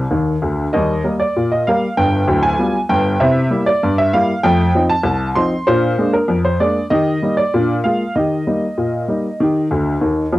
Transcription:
Already playing: D5
0.11 D#2 D#3
0.42 D2 D3
0.73 D#2 G3 D#5
1.04 G3 A#3 A#4
1.20 D5
1.36 A#2
1.52 D#5
1.67 G3 A#3 A#4 F5
1.97 G1 G2 G5
2.28 D1 D2
2.43 G#5
2.59 G3 B3 F4
2.89 G1 G2 G5
3.20 C3 E4 E5
3.51 G3 A#3 E4
3.66 D5
3.83 G2
3.98 E5
4.13 G3 A#3 E4 F5
4.43 F2 A3 G5
4.75 F3 C4 D#4
4.89 A5
5.03 C2
5.35 F3 C4 D#4 C6
5.67 A#2 D4 C5
5.98 G#3 A#3 D4
6.13 A#4
6.28 F2
6.45 C5
6.60 G#3 A#3 D4 D5
6.90 D#3 G4 D#5
7.22 G3 A#3 D#4
7.37 D5
7.54 A#2 D4
7.84 G#3 A#3 F4 F5
8.15 D#3 G4 D#5
8.47 G3 A#3 D#4
8.78 A#2
9.08 G3 A#3 D#4
9.40 D#3 G4
9.71 D2 D3
10.01 D#2 D#3
10.33 F2 F3

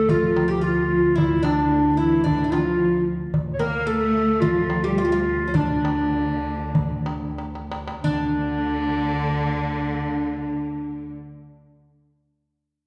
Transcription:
Already playing: D2 A4
0.09 F3 F4, darbuka dum
0.22 darbuka ka
0.36 darbuka tek
0.48 G4
0.61 F3 F4
1.04 darbuka ka
1.15 E3 E4, darbuka dum
1.38 E3
1.43 D3 D4, darbuka tek
1.58 darbuka ka
1.86 darbuka ka
1.97 E3 E4
2.24 D3 D4, darbuka dum
2.39 darbuka ka
2.44 E4
2.52 F3 F4, darbuka tek
3.33 D2, darbuka dum
3.54 C#5
3.59 A#3 A#4, darbuka tek
3.73 darbuka ka
3.86 A3 A4
4.01 darbuka ka
4.40 F3 F4, darbuka dum
4.56 darbuka ka
4.70 darbuka tek
4.84 G3 G4
4.98 F3 F4
5.05 G4
5.12 F4
5.41 darbuka ka
5.47 C#4
5.54 D3 D4, darbuka dum
5.85 darbuka tek
6.00 darbuka ka
6.15 darbuka ka
6.29 darbuka ka
6.75 darbuka dum
7.06 darbuka tek
7.38 darbuka tek
7.55 darbuka ka
7.72 darbuka tek
7.88 darbuka ka
8.03 D2 D3 D4, darbuka dum

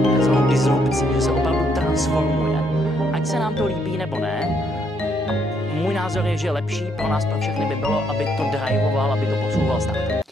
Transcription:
Already playing: C2 C3 G#3 D#4 G#4 D#5
0.03 C3 C4 F#4 C5 F#5 C6
0.18 D#4 G#4 A#4 G#5 A#5
0.32 F#3 G#3 C4 F#4 G#4 F#5 G#5 D#6
0.47 D#4 G#4 A#4 G#5 A#5
0.61 F#3 C4 F#4 G#4 D#5 F#5 G#5 D#6
0.78 D#4 G#4 G#5
0.91 C#2 C#3 C4 C#4 F4 G4 F5 G5
1.07 C4 G#4 G#5
1.21 G#3 C#4 F4 F5 C6
1.34 C4 F4 G#4 F5
1.38 G#5
1.49 G#3 C#4 F4 C5 F5 C6
1.53 F5
1.66 C4 G#4 G#5
1.79 D#2 D#3 G#3 D#4 G#4 D#5
1.83 C6
1.96 C4 C5 G#5
2.10 G#3 D#4 G#4 C6
2.25 C4 C5 G#5
2.39 G#3 D#4 G#4 C5 C6
2.55 C4 C5 G#5
2.68 D#3 G3 A#3 G4 G5
2.84 A#3 A#4 A#5
2.97 G3 A#3 C4 G4 G5 A#5
3.13 A#3 A#4 A#5
3.27 G3 C#4 G4 A#4 G5 A#5
3.40 A#5
3.45 A#3 A#4
3.56 G#1 G#2 D#4 C5
3.85 G#4
4.15 G#3 D#4 G4 D#5
4.42 D#2 G#4 F5
4.71 C5
4.99 G#3 D#4 G4 G#4 D#5
5.28 G#1 G#2 F4 A#4 C#5
5.56 G#4
5.85 G#3 F4 G4
6.13 G#1 G#2 G#4
6.42 A#4 F5
6.71 G#3 F4 G#4 C5
6.98 G#1 G#2 G#4 C#5 E5
7.28 G#4
7.41 A#4 G5
7.54 G#3 C#4 C5 G#5
7.83 G#1 G#2 G#4 C#5 E5 A#5
8.12 C#5
8.25 A#4 G5
8.40 G#3 C#4 G#4 C5 G#5
8.67 G#1 G#2 G#4 C5 D#5
8.97 G#4
9.24 G#3 C4
9.53 D#2 G#4
9.81 C5
9.94 F4 C#5
10.10 G#3 C4 G4 G#4 D#5

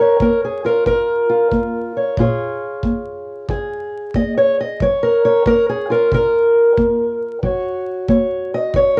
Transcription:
Already playing: A#2 A#4
0.00 C#5
0.20 A#3 A#4, kick
0.44 G#4
0.64 F4 A#4
0.86 F2 A#4, kick
1.29 F4
1.52 A#3, kick
1.97 C#5
2.17 A#2 F4 G#4 C#5, kick
2.83 A#3, kick
3.49 F2 G#4, kick
4.14 A#3 D#5, kick
4.38 C#5
4.60 D#5
4.80 F#3 C#5, kick
5.03 A#4
5.25 C#5
5.46 A#3 A#4, kick
5.69 G#4
5.90 F4 A#4
6.12 C#3 A#4, kick
6.77 A#3, kick
7.43 F#3 F#4 C#5, kick
8.08 A#3 C#5, kick
8.54 D#5
8.74 C#3 C#5, kick

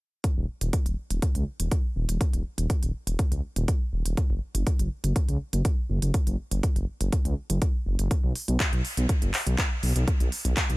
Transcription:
0.24 kick, closed hi-hat
0.37 D#1
0.61 D#1, closed hi-hat
0.73 kick, closed hi-hat
0.86 D#1, closed hi-hat
1.10 D#1, closed hi-hat
1.22 kick, closed hi-hat
1.35 C#2, closed hi-hat
1.60 D#1, closed hi-hat
1.72 kick, closed hi-hat
1.96 D#1
2.09 D#1, closed hi-hat
2.21 kick, closed hi-hat
2.33 D#1, closed hi-hat
2.58 D#1, closed hi-hat
2.70 kick, closed hi-hat
2.83 D#1, closed hi-hat
3.07 D#1, closed hi-hat
3.19 kick, closed hi-hat
3.32 C#2, closed hi-hat
3.56 D#1, closed hi-hat
3.68 kick, closed hi-hat
3.93 D#1
4.05 D#1, closed hi-hat
4.17 kick, closed hi-hat
4.30 F#1
4.55 F#1, closed hi-hat
4.67 kick, closed hi-hat
4.79 F#1, closed hi-hat
5.04 F#1, closed hi-hat
5.16 kick, closed hi-hat
5.28 C#2, closed hi-hat
5.53 F#1, closed hi-hat
5.65 kick, closed hi-hat
5.89 F#1
6.02 F#1, closed hi-hat
6.14 kick, closed hi-hat
6.27 F#1, closed hi-hat
6.51 F#1, closed hi-hat
6.63 kick, closed hi-hat
6.76 F#1, closed hi-hat
7.01 F#1, closed hi-hat
7.13 kick, closed hi-hat
7.25 C#2, closed hi-hat
7.50 F#1, closed hi-hat
7.62 kick, closed hi-hat
7.86 F#1
7.99 F#1, closed hi-hat
8.11 kick, closed hi-hat
8.24 B1
8.36 open hi-hat
8.48 B1, closed hi-hat
8.60 kick, clap, closed hi-hat
8.73 B1, closed hi-hat
8.85 open hi-hat
8.97 B1, closed hi-hat
9.09 kick, closed hi-hat
9.22 F#1, closed hi-hat
9.34 clap, open hi-hat
9.46 B1, closed hi-hat
9.58 kick, clap, closed hi-hat
9.83 B1, open hi-hat
9.96 B1, closed hi-hat
10.08 kick, closed hi-hat
10.20 B1, closed hi-hat
10.32 open hi-hat
10.45 B1, closed hi-hat
10.57 kick, clap, closed hi-hat
10.70 B1, closed hi-hat

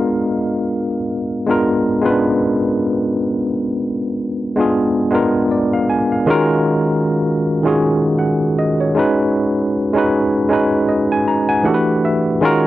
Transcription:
Already playing: G#3 B3 D4 F4 A#4 D#5 F5
1.46 G#3 B3 D4 F4
1.51 A#4
2.02 G#3 B3 C#4 F4 B4
2.10 D4
4.56 G#3 B3 D4 F4
4.60 G#4
5.11 G#3 B3 D4 F4
5.15 A#4
5.51 D5
5.73 F5
5.90 G#5
6.12 F5
6.26 D#3 G#3 C#4 F4 F#4
6.30 A#4
7.63 D#3 G#3 C#4 F4 F#4
7.67 G#4
8.19 F#5
8.59 D#5
8.81 C#5
8.95 G#3 C#4 D#4 F#4
8.99 B4
9.93 G#3 C#4 D#4 F#4
9.98 B4
10.49 G#3 C#4 D#4 F#4
10.53 B4
10.89 D#5
11.12 G#5
11.28 A#5
11.49 F#5 G#5
11.63 E3 A3 D4 F#4 G4 F#5
11.68 A4
11.74 B4
12.05 E5
12.41 D#3 G#3 C#4 F4 F#4
12.45 A#4

